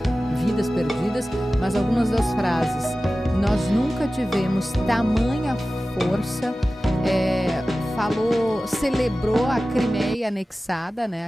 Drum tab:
CC |----------------|x---------------|----------------|
HH |x-x-x-x-x-x-----|--x-x-x-x-x-x-x-|----------------|
SD |----r-------o---|----r-------r---|oo-oo-oo-oo-oooo|
T2 |--------------o-|----------------|----------------|
FT |---------------o|----------------|----------------|
BD |o------o--o-----|o-----o-o------o|o---------------|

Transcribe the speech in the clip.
vidas perdidas, mas algumas das frases. Nós nunca tivemos tamanha força. É, falou, celebrou a Crimeia anexada, né?